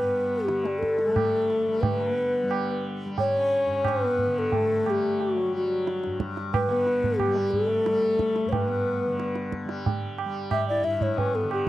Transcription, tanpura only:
0.00 3.66 G2 soft
0.00 0.47 D3 medium
0.00 1.08 G3 medium
0.48 1.82 D3 medium
1.08 1.67 G3 medium
1.67 2.43 G3 medium
1.82 4.26 D3 medium
2.43 3.05 G3 medium
3.05 4.85 G3 medium
3.66 6.06 G2 medium
4.26 6.66 D3 medium
4.85 5.48 G3 soft
5.48 7.27 G3 medium
6.06 8.45 G2 medium
6.66 9.05 D3 medium
7.27 7.87 G3 medium
7.87 9.65 G3 medium
8.45 10.81 G2 medium
9.06 11.42 D3 medium
9.65 10.25 G3 medium
10.25 11.68 G3 medium
10.82 11.68 G2 medium
11.43 11.68 D3 medium

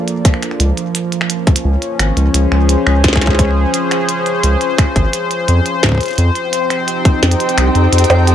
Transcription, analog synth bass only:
0.60 0.72 C#2 loud
1.64 1.77 C#2 medium
1.99 2.11 G#1 medium
2.17 2.29 C#2 loud
2.34 2.46 C#2 medium
2.52 2.76 C#2 medium
2.87 3.65 C#2 medium
4.43 4.56 C#2 medium
4.96 5.08 G#1 loud
5.48 5.60 F2 medium
6.18 6.30 F2 loud
7.23 7.35 F2 medium
7.57 7.70 C2 medium
7.75 7.87 F2 loud
7.92 8.04 F2 medium
8.10 8.34 F2 medium

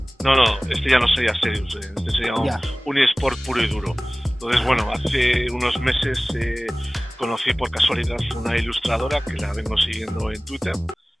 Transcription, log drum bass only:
0.20 0.43 C#2 medium
0.62 0.72 D#2 loud
0.74 0.97 C#2 medium
1.01 1.37 E2 loud
1.43 1.71 E2 loud
1.70 1.93 D2 loud
1.97 2.20 E2 medium
2.36 2.59 E2 medium
3.17 3.53 C#2 loud
3.59 3.82 C#2 loud
3.86 4.15 B1 medium
4.13 4.36 C#2 medium
4.52 4.75 B1 medium
4.94 5.05 C#2 medium
5.06 5.29 B1 loud
5.34 5.69 C#2 loud
5.75 5.98 C#2 loud
6.02 6.25 B1 medium
6.29 6.52 C#2 loud
6.69 6.92 C#2 medium
7.50 7.85 D#2 loud
7.92 8.15 D#2 loud
8.19 8.42 C#2 medium
8.46 8.69 D#2 loud
8.85 9.08 C#2 loud
9.27 9.37 D#2 loud
9.39 9.62 C#2 medium
9.66 10.02 E2 loud
10.08 10.36 E2 loud
10.35 10.58 D2 medium
10.62 10.72 E2 medium
10.74 10.87 E2 loud

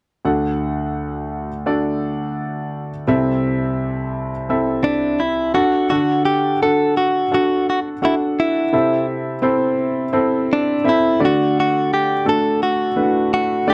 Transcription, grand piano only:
0.25 3.04 D2 medium
0.25 3.04 D3 medium
0.25 1.48 D4 medium
0.25 1.48 F#4 medium
0.25 1.48 A4 medium
0.25 1.48 F#5 medium
1.66 2.89 D4 medium
1.66 2.90 F#4 medium
1.66 2.89 A4 medium
1.66 2.90 D5 medium
3.07 5.51 C2 medium
3.07 5.51 C3 medium
3.07 4.31 C4 medium
3.07 4.31 E4 medium
3.07 4.31 A4 medium
3.07 4.31 E5 medium
4.49 5.55 C4 medium
4.49 5.55 E4 medium
4.49 5.53 A4 medium
4.49 5.56 E5 medium
5.54 5.86 D4 medium
5.54 5.85 F#4 medium
5.54 5.86 A4 medium
5.54 5.86 F#5 medium
5.90 6.93 D3 medium
5.90 6.52 D4 medium
5.90 6.52 F#4 medium
5.90 6.53 A4 medium
5.90 6.53 F#5 medium
6.62 7.23 D4 medium
6.62 7.23 F#4 medium
6.62 7.23 A4 medium
6.62 7.24 F#5 medium
7.31 7.93 D4 medium
7.31 7.93 F#4 medium
7.31 7.93 A4 medium
7.31 7.94 F#5 medium
8.02 8.64 D4 medium
8.02 8.64 F#4 medium
8.02 8.64 A4 medium
8.02 8.64 F#5 medium
8.73 9.75 C3 medium
8.73 9.34 C4 medium
8.73 9.35 E4 medium
8.73 9.35 A4 medium
8.73 9.35 E5 medium
9.42 10.04 C4 medium
9.42 10.05 E4 medium
9.42 10.05 A4 medium
9.42 10.05 C5 medium
10.13 10.75 C4 medium
10.13 10.75 E4 medium
10.13 10.76 A4 medium
10.13 10.75 C5 medium
10.84 11.20 C4 medium
10.84 11.20 E4 medium
10.84 11.20 A4 medium
10.84 11.20 E5 medium
11.20 12.22 D3 medium
11.20 12.12 A3 medium
11.20 12.12 D4 medium
11.20 12.13 F#4 medium
11.20 12.13 D5 medium
12.25 12.88 A3 medium
12.25 12.88 D4 medium
12.25 12.87 F#4 medium
12.25 12.88 A4 medium
12.96 13.58 A3 medium
12.96 13.58 D4 medium
12.96 13.03 E4 soft
12.96 13.58 B4 medium
13.03 13.62 F#4 medium
13.67 13.73 A3 medium
13.67 13.73 D4 medium
13.67 13.73 D5 medium
13.67 13.73 F#5 medium

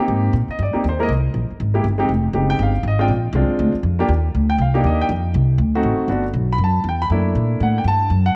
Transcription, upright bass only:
0.08 0.33 G#2 medium
0.33 0.47 A#2 medium
0.48 muted upright bass stroke soft
0.59 0.72 G2 medium
0.75 muted upright bass stroke soft
0.84 1.08 D#2 medium
1.09 1.33 C2 medium
1.34 1.48 A#1 medium
1.50 muted upright bass stroke soft
1.60 1.83 G#1 medium
1.84 2.08 G1 medium
2.09 2.33 F1 medium
2.33 2.58 F#1 medium
2.59 2.83 G1 medium
2.83 3.08 G#1 medium
3.08 3.32 A#1 medium
3.33 3.47 C2 medium
3.49 muted upright bass stroke soft
3.59 3.73 D2 medium
3.74 muted upright bass stroke soft
3.83 4.08 F2 medium
4.09 4.33 D#2 medium
4.35 4.58 D2 medium
4.58 4.83 C2 medium
4.84 5.08 D#2 medium
5.09 5.34 F2 medium
5.34 5.58 C2 medium
5.58 5.83 D2 medium
5.83 5.97 A1 medium
5.98 muted upright bass stroke soft
6.08 6.33 G1 medium
6.34 6.58 B1 medium
6.58 6.83 F#2 medium
6.84 7.09 E2 medium
7.10 7.34 F#2 medium
7.35 7.59 A#2 medium
7.60 7.84 A2 medium
7.84 8.09 G2 medium
8.10 8.34 F#2 medium

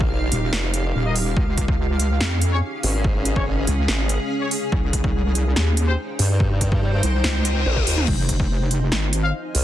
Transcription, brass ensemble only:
1.05 1.13 D#4 medium
1.05 1.13 A#4 medium
1.05 1.13 D#5 medium
2.52 2.60 C#4 medium
2.52 2.60 G#4 medium
2.52 2.60 C#5 loud
3.36 3.43 C#4 medium
3.36 3.43 G#4 medium
3.36 3.43 C#5 medium
4.41 4.48 C#4 medium
4.41 4.48 G#4 medium
4.41 4.48 C#5 medium
5.88 5.95 C4 loud
5.88 5.95 G4 medium
5.88 5.95 C5 loud
9.24 9.31 F4 medium
9.24 9.31 C5 medium
9.24 9.31 F5 loud

